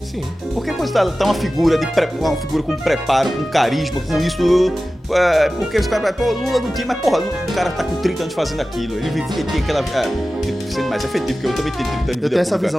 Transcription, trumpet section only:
0.68 0.76 F4 medium
0.68 0.76 A#4 medium
0.68 0.76 C#5 medium
0.68 0.76 G#5 medium
1.81 1.89 F4 medium
1.81 1.89 A#4 medium
1.81 1.89 C#5 medium
1.81 1.89 G#5 medium
2.96 3.03 F4 medium
2.96 3.03 A#4 medium
2.96 3.03 C#5 medium
2.96 3.03 G#5 medium
4.09 4.16 F4 medium
4.09 4.16 C5 medium
4.09 4.16 D#5 medium
4.09 4.16 G#5 medium
5.91 6.02 F4 medium
5.91 6.02 B4 medium
5.91 6.02 C#5 medium
5.91 6.02 G#5 medium
6.47 6.58 E4 medium
6.47 6.58 C5 medium
6.47 6.58 C#5 medium
6.47 6.58 A#5 medium
7.04 7.15 E4 medium
7.04 7.16 C5 medium
7.04 7.15 C#5 medium
7.04 7.15 A#5 medium
7.32 7.44 F4 medium
7.32 7.44 C5 medium
7.32 7.44 D#5 medium
7.32 7.44 G#5 medium
7.60 7.88 C5 medium
7.60 7.88 D#5 medium
7.60 7.88 G5 medium
9.18 9.26 G4 medium
9.18 9.26 C5 medium
9.18 9.26 E5 medium
9.18 9.26 A#5 medium
9.46 9.54 F4 medium
9.46 9.54 C5 medium
9.46 9.54 D#5 medium
9.46 9.54 A#5 medium

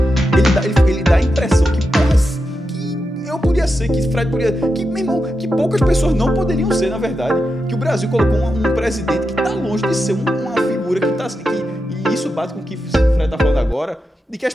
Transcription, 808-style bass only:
0.00 0.22 C2 loud
0.33 0.55 C2 medium
0.76 0.88 B1 medium
1.06 1.41 D2 loud
1.51 1.85 D2 medium
1.95 2.18 C2 loud
3.44 5.77 A1 medium
5.81 8.15 F1 medium
8.19 10.53 C2 medium
12.94 13.29 A1 loud
13.40 13.73 G1 medium

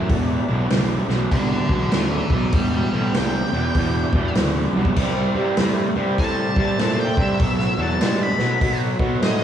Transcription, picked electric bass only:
0.00 0.11 F#2 medium
0.09 0.37 E1 medium
0.48 0.64 B1 medium
0.70 0.98 B1 medium
1.08 1.25 B1 medium
1.31 1.58 C2 medium
1.69 1.86 B1 medium
1.93 2.20 D2 medium
2.30 2.47 B1 medium
2.53 2.80 E1 medium
2.92 3.08 A1 medium
3.14 3.42 C2 medium
3.52 3.69 E2 medium
3.75 4.02 E2 medium
4.13 4.29 E2 medium
4.36 4.63 D2 medium
4.73 4.90 C2 medium
4.97 5.24 C2 medium
5.34 5.51 G2 medium
5.57 5.85 G2 medium
5.96 6.12 G2 medium
6.18 6.46 A2 medium
6.56 6.73 G2 medium
6.80 7.07 A#2 medium
7.17 7.34 G2 medium
7.40 7.67 B1 medium
7.78 7.94 E2 medium
8.00 8.27 G2 medium
8.38 8.55 B2 medium
8.61 8.88 B2 medium
8.99 9.15 B2 medium
9.21 9.43 A2 medium

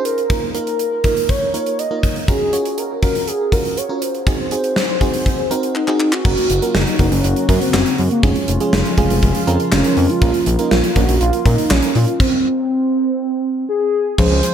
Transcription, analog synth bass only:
6.25 6.35 F#1 loud
6.50 6.60 F#1 loud
6.75 6.85 F#1 loud
6.99 7.09 F#1 loud
7.12 7.22 F#1 loud
7.24 7.34 F#1 loud
7.49 7.59 F#2 loud
7.74 7.84 F#1 loud
7.99 8.09 F#2 loud
8.23 8.33 F1 loud
8.48 8.58 F1 medium
8.73 8.83 F1 loud
8.98 9.08 F1 loud
9.10 9.20 F1 loud
9.23 9.33 F1 loud
9.47 9.57 F2 medium
9.72 9.82 F1 loud
9.97 10.07 F2 loud
10.22 10.32 A#1 loud
10.47 10.57 A#1 loud
10.71 10.81 A#1 loud
10.96 11.06 A#1 loud
11.09 11.19 A#1 loud
11.21 11.31 A#1 loud
11.46 11.56 A#2 loud
11.71 11.81 A#1 loud
11.95 12.05 A#2 loud
14.18 14.28 C#2 loud
14.31 14.41 C#2 loud

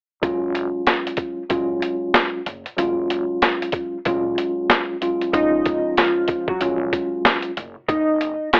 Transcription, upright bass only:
0.23 0.67 F#1 medium
1.51 1.78 A#1 medium
2.47 2.63 F#1 medium
2.79 3.23 F#1 loud
4.06 4.34 A#1 loud
5.34 5.78 F#1 loud
6.62 6.89 A#1 medium
7.58 7.74 F#1 medium
7.89 8.33 F#1 loud

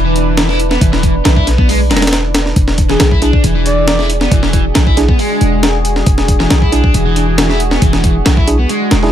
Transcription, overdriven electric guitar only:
0.05 0.37 E3 loud
0.38 0.47 E3 medium
0.49 0.59 E4 loud
0.71 0.80 B3 medium
0.81 0.92 E3 medium
0.93 1.02 E3 medium
1.03 1.14 E3 medium
1.25 1.35 E3 medium
1.36 1.46 E4 loud
1.58 1.68 B3 medium
1.69 1.79 G#3 loud
1.91 2.02 G#3 loud
2.90 3.11 E3 medium
3.12 3.22 E4 loud
3.22 3.43 D4 loud
3.44 3.54 E3 medium
3.55 3.86 E3 loud
3.88 3.97 E3 medium
3.99 4.09 E4 loud
4.21 4.31 B3 medium
4.32 4.42 E3 medium
4.43 4.53 E3 medium
4.54 4.65 E3 medium
4.76 4.86 E3 medium
4.87 4.97 E4 loud
5.09 5.18 B3 medium
5.19 5.62 G#3 loud
6.40 6.61 E3 medium
6.62 6.72 E4 loud
6.72 6.93 D4 loud
6.95 7.05 E3 medium
7.06 7.37 E3 loud
7.38 7.48 E3 medium
7.50 7.60 E4 loud
7.72 7.81 B3 medium
7.82 7.92 E3 medium
7.93 8.03 E3 medium
8.04 8.15 E3 medium
8.26 8.36 E3 medium
8.37 8.47 E4 loud
8.59 8.69 B3 medium
8.69 9.12 G#3 loud

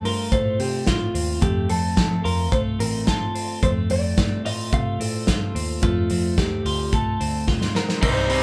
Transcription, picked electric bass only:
0.04 0.28 G2 medium
0.32 0.55 A2 medium
0.59 0.83 C3 medium
0.87 1.11 A2 medium
1.14 1.38 D#2 medium
1.42 1.66 F2 loud
1.70 1.93 F2 medium
1.97 2.21 F3 medium
2.25 2.52 F2 medium
2.52 2.76 C2 medium
2.80 3.27 A1 medium
3.63 3.86 F2 medium
3.90 4.13 F2 medium
4.18 4.45 G2 medium
4.45 4.68 A2 medium
4.73 4.96 C3 medium
4.99 5.23 A2 medium
5.28 5.51 G2 loud
5.55 5.78 D#2 medium
5.83 6.06 F2 loud
6.10 6.38 F2 medium
6.38 6.61 D#2 medium
6.65 6.93 D2 medium
6.93 7.16 C2 medium
7.21 7.67 D2 medium
8.03 8.43 C2 loud

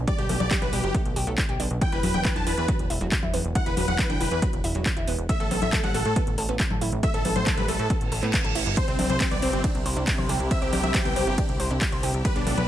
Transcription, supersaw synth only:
0.07 0.16 D5 loud
0.18 0.27 G4 medium
0.29 0.38 G4 medium
0.40 0.48 D5 medium
0.51 0.59 G4 medium
0.62 0.70 B4 medium
0.73 0.81 G4 medium
0.84 0.92 G4 medium
1.81 1.90 G5 loud
1.92 2.01 B4 medium
2.03 2.12 B4 medium
2.14 2.22 G5 medium
2.25 2.33 B4 medium
2.36 2.44 A5 loud
2.47 2.55 B4 medium
2.57 2.66 B4 medium
3.55 3.64 F#5 loud
3.66 3.75 B4 medium
3.77 3.85 B4 medium
3.88 3.96 F#5 medium
3.99 4.07 B4 medium
4.10 4.18 G5 loud
4.20 4.29 B4 medium
4.31 4.40 B4 medium
5.29 5.38 E5 loud
5.40 5.48 A4 medium
5.51 5.59 A4 medium
5.62 5.70 E5 medium
5.73 5.81 A4 medium
5.83 5.92 F#5 loud
5.94 6.03 A4 medium
6.05 6.14 A4 medium
7.03 7.11 E5 loud
7.14 7.22 A4 medium
7.25 7.33 A4 medium
7.36 7.44 C5 medium
7.47 7.55 A4 medium
7.57 7.66 B4 loud
7.68 7.77 A4 medium
7.79 7.88 A4 medium
8.77 8.85 C5 loud
8.88 8.96 C4 medium
8.99 9.07 C4 medium
9.10 9.18 C5 medium
9.21 9.29 C4 medium
9.31 9.40 D5 loud
9.42 9.51 C4 medium
9.53 9.62 C4 medium
10.51 10.59 E5 loud
10.62 10.70 G4 medium
10.73 10.81 G4 medium
10.83 10.92 E5 medium
10.94 11.03 G4 medium
11.05 11.14 G5 loud
11.16 11.24 G4 medium
11.27 11.35 G4 medium
12.25 12.33 B4 loud
12.36 12.44 D4 medium
12.47 12.55 D4 medium
12.57 12.66 B4 medium

